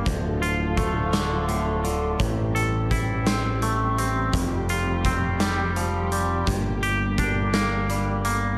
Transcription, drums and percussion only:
0.06 kick medium
0.06 closed hi-hat medium
0.42 closed hi-hat soft
0.77 kick medium
0.77 closed hi-hat medium
1.13 snare medium
1.13 closed hi-hat medium
1.48 closed hi-hat soft
1.84 closed hi-hat soft
2.20 kick medium
2.20 closed hi-hat medium
2.56 closed hi-hat soft
2.91 kick medium
2.91 closed hi-hat medium
3.27 snare medium
3.27 closed hi-hat medium
3.62 closed hi-hat soft
3.98 closed hi-hat medium
4.33 kick medium
4.33 closed hi-hat medium
4.69 closed hi-hat medium
5.05 kick medium
5.05 closed hi-hat medium
5.40 snare medium
5.40 closed hi-hat medium
5.76 closed hi-hat soft
6.12 closed hi-hat medium
6.47 kick medium
6.47 closed hi-hat medium
6.83 closed hi-hat soft
7.18 kick medium
7.18 closed hi-hat medium
7.54 snare medium
7.54 closed hi-hat medium
7.89 closed hi-hat soft
8.24 closed hi-hat medium

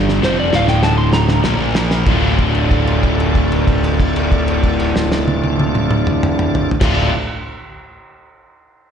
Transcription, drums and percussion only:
0.09 snare medium
0.23 snare medium
0.53 snare medium
0.68 snare medium
0.83 snare medium
1.13 snare loud
1.29 snare medium
1.44 snare loud
1.75 snare loud
1.91 snare loud
2.06 kick loud
2.06 crash medium
2.38 kick medium
2.38 crash soft
2.55 crash soft
2.71 kick medium
2.71 crash soft
2.87 crash soft
3.03 kick medium
3.03 crash soft
3.20 crash soft
3.35 kick medium
3.35 crash soft
3.52 crash medium
3.67 kick medium
3.67 crash medium
3.84 crash medium
4.00 kick medium
4.00 crash medium
4.16 crash medium
4.32 kick medium
4.32 crash medium
4.48 crash medium
4.63 kick medium
4.63 crash medium
4.79 crash medium
4.96 snare medium
5.12 snare medium
5.28 high tom loud
5.44 high tom loud
5.60 high tom loud
5.75 mid tom medium
5.91 mid tom loud
6.07 mid tom medium
6.23 mid tom loud
6.39 mid tom loud
6.55 floor tom loud
6.71 floor tom loud
6.81 kick loud
6.81 snare loud
6.81 crash loud

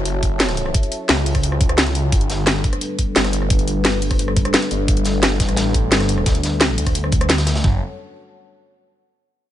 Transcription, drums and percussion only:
0.05 closed hi-hat loud
0.05 closed hi-hat medium
0.23 kick medium
0.23 closed hi-hat medium
0.40 snare loud
0.40 closed hi-hat medium
0.40 closed hi-hat loud
0.49 cross-stick soft
0.49 snare soft
0.49 closed hi-hat soft
0.57 closed hi-hat medium
0.66 cross-stick soft
0.74 kick loud
0.74 closed hi-hat medium
0.83 closed hi-hat soft
0.92 closed hi-hat medium
1.09 snare loud
1.09 closed hi-hat medium
1.26 closed hi-hat medium
1.26 open hi-hat medium
1.35 kick medium
1.35 cross-stick soft
1.35 closed hi-hat soft
1.43 closed hi-hat medium
1.52 cross-stick soft
1.61 kick loud
1.61 closed hi-hat medium
1.69 cross-stick medium
1.69 closed hi-hat soft
1.77 snare loud
1.77 closed hi-hat medium
1.86 snare soft
1.86 closed hi-hat soft
1.95 closed hi-hat medium
2.12 kick loud
2.12 closed hi-hat medium
2.21 closed hi-hat soft
2.30 snare medium
2.30 closed hi-hat medium
2.46 snare loud
2.46 closed hi-hat medium
2.64 kick loud
2.64 closed hi-hat medium
2.73 cross-stick soft
2.73 closed hi-hat soft
2.81 closed hi-hat medium
2.99 kick medium
2.99 closed hi-hat medium
3.15 snare loud
3.15 closed hi-hat loud
3.15 closed hi-hat medium
3.24 cross-stick soft
3.24 snare soft
3.24 closed hi-hat soft
3.33 closed hi-hat medium
3.42 cross-stick soft
3.50 kick loud
3.50 closed hi-hat medium
3.59 closed hi-hat soft
3.67 closed hi-hat medium
3.85 snare loud
3.85 closed hi-hat medium
3.85 closed hi-hat loud
4.02 closed hi-hat medium
4.02 open hi-hat medium
4.11 kick medium
4.11 cross-stick soft
4.11 closed hi-hat soft
4.19 closed hi-hat loud
4.19 closed hi-hat medium
4.28 cross-stick soft
4.36 kick loud
4.36 closed hi-hat medium
4.45 cross-stick medium
4.45 closed hi-hat soft
4.54 snare loud
4.54 closed hi-hat medium
4.62 snare soft
4.62 closed hi-hat soft
4.71 closed hi-hat medium
4.88 kick loud
4.88 closed hi-hat medium
4.97 closed hi-hat soft
5.04 snare medium
5.04 closed hi-hat medium
5.23 snare loud
5.23 closed hi-hat medium
5.23 closed hi-hat loud
5.40 kick loud
5.40 snare soft
5.40 closed hi-hat medium
5.49 cross-stick soft
5.49 closed hi-hat soft
5.57 snare loud
5.57 closed hi-hat medium
5.57 closed hi-hat loud
5.74 kick medium
5.74 closed hi-hat medium
5.92 snare loud
5.92 closed hi-hat loud
5.92 closed hi-hat medium
6.00 cross-stick soft
6.00 snare soft
6.00 closed hi-hat soft
6.09 closed hi-hat medium
6.18 cross-stick soft
6.26 kick loud
6.26 snare medium
6.26 closed hi-hat medium
6.26 closed hi-hat loud
6.35 closed hi-hat soft
6.43 snare soft
6.43 closed hi-hat medium
6.60 snare loud
6.60 closed hi-hat medium
6.60 closed hi-hat loud
6.78 closed hi-hat medium
6.78 open hi-hat medium
6.87 kick medium
6.87 cross-stick soft
6.87 closed hi-hat soft
6.95 closed hi-hat loud
6.95 closed hi-hat medium
7.04 cross-stick soft
7.12 kick loud
7.12 closed hi-hat medium
7.21 cross-stick medium
7.21 closed hi-hat soft
7.29 snare loud
7.29 closed hi-hat loud
7.29 closed hi-hat medium
7.38 snare medium
7.38 closed hi-hat soft
7.38 closed hi-hat medium
7.47 snare loud
7.47 closed hi-hat medium
7.55 snare loud
7.55 closed hi-hat medium
7.64 kick loud
7.64 floor tom loud

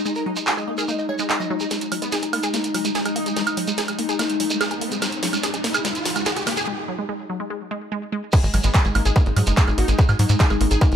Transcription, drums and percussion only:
0.06 shekere medium
0.15 shekere soft
0.36 shekere medium
0.47 clap loud
0.47 shekere medium
0.57 shekere soft
0.78 shekere medium
0.88 shekere medium
0.99 shekere soft
1.19 shekere medium
1.30 clap loud
1.30 shekere medium
1.41 shekere soft
1.60 shekere medium
1.71 snare soft
1.71 closed hi-hat medium
1.71 shekere medium
1.81 closed hi-hat medium
1.81 shekere soft
1.92 open hi-hat loud
1.92 high woodblock soft
2.02 closed hi-hat medium
2.02 shekere medium
2.12 snare medium
2.12 closed hi-hat medium
2.12 shekere medium
2.22 closed hi-hat medium
2.22 shekere soft
2.33 open hi-hat medium
2.33 high woodblock medium
2.43 closed hi-hat medium
2.43 shekere medium
2.54 snare medium
2.54 closed hi-hat medium
2.54 shekere medium
2.64 closed hi-hat medium
2.64 shekere soft
2.74 open hi-hat loud
2.74 high woodblock soft
2.85 closed hi-hat medium
2.85 shekere medium
2.95 snare medium
2.95 closed hi-hat medium
2.95 shekere medium
3.05 closed hi-hat medium
3.05 high woodblock soft
3.05 shekere soft
3.16 open hi-hat medium
3.26 closed hi-hat medium
3.26 shekere medium
3.37 snare medium
3.37 closed hi-hat medium
3.37 shekere medium
3.47 closed hi-hat medium
3.47 high woodblock medium
3.47 shekere soft
3.57 open hi-hat loud
3.68 closed hi-hat medium
3.68 shekere medium
3.77 snare medium
3.77 closed hi-hat medium
3.77 shekere medium
3.88 closed hi-hat medium
3.88 high woodblock soft
3.88 shekere soft
3.99 open hi-hat medium
4.09 closed hi-hat medium
4.09 shekere medium
4.19 snare medium
4.19 closed hi-hat medium
4.19 high woodblock soft
4.19 shekere medium
4.30 closed hi-hat medium
4.30 shekere soft
4.40 open hi-hat loud
4.50 closed hi-hat medium
4.50 shekere medium
4.61 snare medium
4.61 closed hi-hat medium
4.61 high woodblock medium
4.61 shekere medium
4.71 closed hi-hat medium
4.71 shekere soft
4.81 open hi-hat medium
4.92 closed hi-hat medium
4.92 shekere medium
5.02 snare medium
5.02 closed hi-hat medium
5.02 high woodblock soft
5.02 shekere medium
5.12 closed hi-hat medium
5.12 shekere soft
5.23 snare medium
5.23 open hi-hat loud
5.33 closed hi-hat medium
5.33 high woodblock soft
5.33 shekere medium
5.43 snare medium
5.43 closed hi-hat medium
5.43 shekere medium
5.54 closed hi-hat medium
5.54 shekere soft
5.64 snare medium
5.64 open hi-hat medium
5.74 closed hi-hat medium
5.74 high woodblock medium
5.74 shekere medium
5.85 snare medium
5.85 closed hi-hat medium
5.85 shekere medium
5.95 closed hi-hat medium
5.95 shekere soft
6.05 snare medium
6.05 open hi-hat loud
6.16 closed hi-hat medium
6.16 high woodblock soft
6.16 shekere medium
6.26 snare medium
6.26 closed hi-hat medium
6.26 shekere medium
6.36 closed hi-hat medium
6.36 shekere soft
6.47 snare medium
6.47 open hi-hat medium
6.47 high woodblock soft
6.57 closed hi-hat soft
6.57 shekere medium
8.33 kick loud
8.33 closed hi-hat medium
8.33 crash loud
8.33 shekere medium
8.43 closed hi-hat soft
8.43 shekere soft
8.54 open hi-hat loud
8.54 high woodblock soft
8.63 closed hi-hat medium
8.63 shekere medium
8.74 kick loud
8.74 clap loud
8.74 closed hi-hat medium
8.74 shekere medium
8.85 closed hi-hat soft
8.85 shekere soft
8.95 open hi-hat medium
8.95 high woodblock medium
9.05 closed hi-hat medium
9.05 shekere medium
9.16 kick loud
9.16 closed hi-hat medium
9.16 shekere medium
9.26 closed hi-hat soft
9.26 shekere soft
9.37 open hi-hat loud
9.37 high woodblock soft
9.47 closed hi-hat medium
9.47 shekere medium
9.57 kick loud
9.57 clap loud
9.57 closed hi-hat medium
9.57 shekere medium
9.68 closed hi-hat soft
9.68 high woodblock soft
9.68 shekere soft
9.78 open hi-hat medium
9.88 closed hi-hat medium
9.88 shekere medium
9.99 kick loud
9.99 closed hi-hat medium
9.99 shekere medium
10.09 closed hi-hat soft
10.09 high woodblock medium
10.09 shekere soft
10.19 open hi-hat loud
10.29 closed hi-hat medium
10.29 shekere medium
10.39 kick loud
10.39 clap loud
10.39 closed hi-hat medium
10.39 shekere medium
10.50 closed hi-hat soft
10.50 high woodblock soft
10.50 shekere soft
10.61 open hi-hat loud
10.71 closed hi-hat medium
10.71 shekere medium
10.81 kick loud
10.81 closed hi-hat medium
10.81 high woodblock soft
10.81 shekere medium
10.92 closed hi-hat soft
10.92 shekere soft

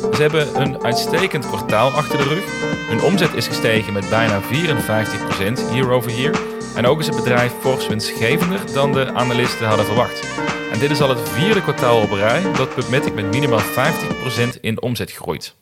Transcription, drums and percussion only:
0.03 closed hi-hat medium
0.14 kick loud
0.14 clap loud
0.14 closed hi-hat medium
0.29 clap soft
0.29 closed hi-hat soft
0.40 open hi-hat loud
0.55 closed hi-hat medium
0.66 kick loud
0.66 closed hi-hat medium
0.81 closed hi-hat soft
0.92 open hi-hat loud
1.07 closed hi-hat medium
1.17 kick loud
1.17 clap loud
1.17 closed hi-hat medium
1.33 closed hi-hat soft
1.43 open hi-hat loud
1.59 closed hi-hat medium
1.69 kick loud
1.69 closed hi-hat medium
1.69 crash medium
1.95 open hi-hat loud
2.10 closed hi-hat medium
2.21 kick loud
2.21 clap loud
2.21 closed hi-hat medium
2.36 closed hi-hat soft
2.47 open hi-hat loud
2.62 closed hi-hat medium
2.73 kick loud
2.73 closed hi-hat medium
2.99 open hi-hat loud
3.14 closed hi-hat medium
3.24 kick loud
3.24 clap loud
3.24 closed hi-hat medium
3.40 closed hi-hat soft
3.50 open hi-hat loud
3.65 closed hi-hat medium
3.76 kick loud
3.76 closed hi-hat medium
4.02 open hi-hat loud
4.17 closed hi-hat medium
4.28 kick loud
4.28 clap loud
4.28 closed hi-hat medium
4.43 clap soft
4.43 closed hi-hat soft
4.54 open hi-hat loud
4.69 closed hi-hat medium
4.80 kick loud
4.80 closed hi-hat medium
5.05 open hi-hat loud
5.21 closed hi-hat medium
5.31 kick loud
5.31 clap loud
5.31 closed hi-hat medium
5.46 closed hi-hat soft
5.57 open hi-hat loud
5.72 closed hi-hat medium
5.83 kick loud
5.83 closed hi-hat medium
6.09 open hi-hat loud
6.24 closed hi-hat medium
6.35 kick loud
6.35 clap loud
6.35 closed hi-hat medium
6.50 closed hi-hat soft
6.61 open hi-hat loud
6.76 closed hi-hat medium
6.86 kick loud
6.86 closed hi-hat medium
7.12 open hi-hat loud
7.27 closed hi-hat medium
7.38 kick loud
7.38 clap loud
7.38 closed hi-hat medium
7.53 closed hi-hat soft
7.64 open hi-hat loud
7.79 closed hi-hat medium
7.90 kick loud
7.90 closed hi-hat medium
8.05 closed hi-hat soft
8.16 open hi-hat loud
8.31 closed hi-hat soft
8.41 kick loud
8.41 clap loud
8.41 closed hi-hat medium
8.57 clap soft
8.57 closed hi-hat soft
8.67 open hi-hat loud
8.83 closed hi-hat medium
8.93 kick loud
8.93 closed hi-hat medium
9.08 closed hi-hat soft
9.19 open hi-hat loud
9.34 closed hi-hat medium
9.45 kick loud
9.45 clap loud
9.45 closed hi-hat medium
9.60 closed hi-hat soft
9.71 open hi-hat loud
9.86 closed hi-hat medium
9.97 kick loud
9.97 closed hi-hat medium
10.23 open hi-hat loud
10.23 ride medium
10.38 closed hi-hat soft
10.48 kick loud
10.48 clap loud
10.48 closed hi-hat medium
10.64 closed hi-hat soft
10.74 open hi-hat loud
10.74 ride medium
10.89 closed hi-hat soft
11.00 kick loud
11.00 closed hi-hat medium
11.26 open hi-hat loud
11.26 ride medium
11.41 closed hi-hat medium
11.52 kick loud
11.52 clap loud
11.52 closed hi-hat medium
11.67 closed hi-hat soft
11.78 open hi-hat loud
11.78 ride medium
11.93 closed hi-hat soft
12.04 kick loud
12.04 closed hi-hat medium
12.30 open hi-hat loud
12.30 ride medium
12.45 closed hi-hat medium
12.55 kick loud
12.55 clap loud
12.55 closed hi-hat medium
12.70 clap soft
12.70 closed hi-hat soft
12.81 open hi-hat loud
12.81 ride medium
12.96 closed hi-hat medium
13.07 kick loud
13.07 closed hi-hat medium
13.33 open hi-hat loud
13.33 ride medium
13.48 closed hi-hat medium
13.59 kick loud
13.59 clap loud
13.59 closed hi-hat medium
13.74 closed hi-hat soft
13.85 open hi-hat loud
13.85 ride medium
14.00 closed hi-hat soft
14.11 kick loud
14.11 closed hi-hat medium
14.36 open hi-hat loud
14.36 ride medium

